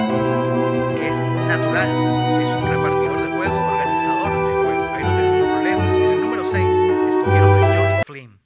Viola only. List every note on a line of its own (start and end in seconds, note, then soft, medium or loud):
0.11 0.53 E4 soft
0.53 0.95 E4 soft
0.98 1.37 E4 soft
1.38 1.79 E4 soft
1.80 2.21 D#4 soft
2.22 2.63 D#4 soft
2.64 3.07 G4 soft
3.05 3.47 E4 soft
3.45 3.87 G4 soft
3.85 4.24 E4 soft
4.25 4.65 G4 soft
4.64 5.02 E4 soft
5.03 5.42 F#4 soft
5.41 5.80 D#4 soft
5.78 6.17 F#4 soft
6.16 6.50 D#4 soft
6.51 6.90 F#4 soft
6.89 7.25 D#4 soft
7.25 7.65 G4 soft
7.64 8.01 E4 soft